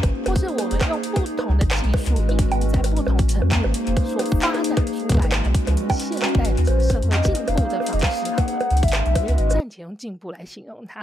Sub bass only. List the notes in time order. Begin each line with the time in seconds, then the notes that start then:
0.03 G#1
0.26 F1
0.71 F1
1.49 C#2
1.61 G#1
1.84 B1
2.06 C#2
2.16 G#1
3.06 A#1
3.29 G#1
3.42 F2
3.64 G#1
3.87 F1
4.32 F1
5.09 C#2
5.22 G#1
5.45 B1
5.67 C#2
6.35 G#1
6.45 G#1
6.57 D#2
6.67 A#1
6.90 G#1
7.03 F2
7.25 G#1
7.48 F1
7.93 F1
8.70 C#2
8.83 G#1
9.06 B1
9.28 C#2
9.38 G#1